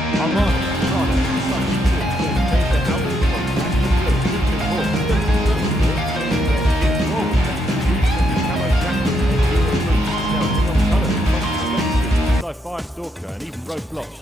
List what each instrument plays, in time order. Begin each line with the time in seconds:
Already playing: distorted electric guitar D#3 A#3 D#4, lead electric guitar A#3 A#4
0.13 distorted electric guitar D#3 A#3 D#4, picked electric bass D#3, snare, crash
0.31 picked electric bass G2, lead electric guitar C4 C5, crash
0.39 kick
0.47 picked electric bass F1, distorted electric guitar F2 C3 F3, kick, crash
0.65 picked electric bass F1, crash
0.82 picked electric bass F1, snare, crash
0.99 crash
1.08 kick
1.16 picked electric bass F1, distorted electric guitar F2 C3 F3, kick, crash
1.34 picked electric bass F1, crash
1.51 picked electric bass C2, snare
1.67 picked electric bass C2, distorted electric guitar F2 C3 F3, snare
1.84 picked electric bass F1, distorted electric guitar F2 C3 F3, kick, crash
2.02 picked electric bass F1, distorted electric guitar F2 C3 F3, lead electric guitar G#5
2.19 picked electric bass D#2, distorted electric guitar F2 C3 F3, snare, crash
2.36 picked electric bass C2, distorted electric guitar F2 C3 F3, lead electric guitar F5, kick
2.53 picked electric bass F1, distorted electric guitar F2 C3 F3, lead electric guitar D#5, kick, crash
2.70 picked electric bass D#2, distorted electric guitar F2 C3 F3, lead electric guitar C5, kick
2.87 picked electric bass F1, distorted electric guitar F2 C3 F3, lead electric guitar A#4, snare, crash
3.04 picked electric bass F2, distorted electric guitar F2 C3 F3, lead electric guitar G#4
3.22 picked electric bass F1, distorted electric guitar F2 C3 F3, lead electric guitar F4, kick, crash
3.39 picked electric bass C2, distorted electric guitar F2 C3 F3, lead electric guitar F4
3.56 picked electric bass F1, distorted electric guitar F2 C3 F3, snare, crash
3.73 picked electric bass C2, distorted electric guitar F2 C3 F3, kick
3.90 picked electric bass F1, distorted electric guitar F2 C3 F3, kick, crash
4.07 picked electric bass F1, distorted electric guitar F2 C3 F3, kick
4.25 picked electric bass F1, distorted electric guitar F2 C3 F3, snare, crash
4.41 picked electric bass G#1, distorted electric guitar G#2 D#3 G#3, kick
4.59 picked electric bass G#1, distorted electric guitar G#2 D#3 G#3, lead electric guitar F5, crash
4.77 picked electric bass G#1, distorted electric guitar G#2 D#3 G#3, lead electric guitar C5
4.93 picked electric bass F1, distorted electric guitar G#2 D#3 G#3, lead electric guitar A#4, snare, crash
5.10 picked electric bass D#2, distorted electric guitar G#2 D#3 G#3, lead electric guitar G#4, kick
5.27 picked electric bass G#1, distorted electric guitar G#2 D#3 G#3, lead electric guitar G#4, kick, crash
5.45 picked electric bass F2, distorted electric guitar G#2 D#3 G#3, kick
5.62 picked electric bass D2, distorted electric guitar G#2 D#3 G#3, snare, crash
5.80 picked electric bass D#2, distorted electric guitar D#3 A#3 D#4, kick
5.96 picked electric bass D#2, distorted electric guitar D#3 A#3 D#4, lead electric guitar F5, crash
6.14 picked electric bass A#2, distorted electric guitar D#3 A#3 D#4, lead electric guitar C5
6.31 picked electric bass D#2, distorted electric guitar D#3 A#3 D#4, lead electric guitar A#4, snare, crash
6.48 picked electric bass A#1, distorted electric guitar D#3 A#3 D#4, lead electric guitar A#4, kick
6.64 picked electric bass D#2, distorted electric guitar D#3 A#3 D#4, lead electric guitar D#5, kick, crash
6.82 picked electric bass D#2, distorted electric guitar D#3 A#3 D#4, kick
6.99 picked electric bass D#2, distorted electric guitar D#3 A#3 D#4, snare, crash
7.17 picked electric bass G#2, distorted electric guitar D#3 A#3 D#4
7.33 picked electric bass F1, distorted electric guitar F2 C3 F3, kick, crash
7.51 picked electric bass F1, distorted electric guitar F2 C3 F3
7.67 picked electric bass D#2, distorted electric guitar F2 C3 F3, snare, crash
7.85 picked electric bass C2, distorted electric guitar F2 C3 F3, kick
8.02 picked electric bass F1, distorted electric guitar F2 C3 F3, lead electric guitar G#5, kick, crash
8.18 picked electric bass D#2, distorted electric guitar F2 C3 F3, kick
8.36 picked electric bass F1, distorted electric guitar F2 C3 F3, snare, crash
8.53 distorted electric guitar F2 C3 F3, picked electric bass F2, lead electric guitar D#5
8.70 picked electric bass F1, distorted electric guitar F2 C3 F3, lead electric guitar F5, kick, crash
8.87 picked electric bass C2, distorted electric guitar F2 C3 F3, lead electric guitar C5
9.04 picked electric bass F1, distorted electric guitar F2 C3 F3, lead electric guitar G#4, snare, crash
9.21 picked electric bass C2, distorted electric guitar F2 C3 F3, kick
9.38 picked electric bass F1, distorted electric guitar F2 C3 F3, kick, crash
9.55 picked electric bass F1, distorted electric guitar F2 C3 F3, kick
9.72 picked electric bass F1, distorted electric guitar F2 C3 F3, snare, crash
9.89 picked electric bass G#1, distorted electric guitar G#2 D#3 G#3, kick
10.06 picked electric bass G#1, distorted electric guitar G#2 D#3 G#3, lead electric guitar C6, crash
10.23 picked electric bass G#1, distorted electric guitar G#2 D#3 G#3
10.40 picked electric bass F1, distorted electric guitar G#2 D#3 G#3, lead electric guitar C6, snare, crash
10.57 picked electric bass D#2, distorted electric guitar G#2 D#3 G#3, kick
10.75 picked electric bass G#1, distorted electric guitar G#2 D#3 G#3, kick, crash
10.92 picked electric bass F2, distorted electric guitar G#2 D#3 G#3, kick
11.08 picked electric bass F2, distorted electric guitar G#2 D#3 G#3, snare, crash
11.26 picked electric bass D#2, distorted electric guitar D#3 A#3 D#4, kick, crash
11.43 picked electric bass D#2, distorted electric guitar D#3 A#3 D#4, lead electric guitar C6, crash
11.60 picked electric bass A#2, distorted electric guitar D#3 A#3 D#4
11.77 picked electric bass D#2, distorted electric guitar D#3 A#3 D#4, lead electric guitar A#5, snare, crash
11.94 picked electric bass A#1, distorted electric guitar D#3 A#3 D#4, kick
12.11 picked electric bass D#2, distorted electric guitar D#3 A#3 D#4, kick, crash
12.28 picked electric bass D#2, distorted electric guitar D#3 A#3 D#4, kick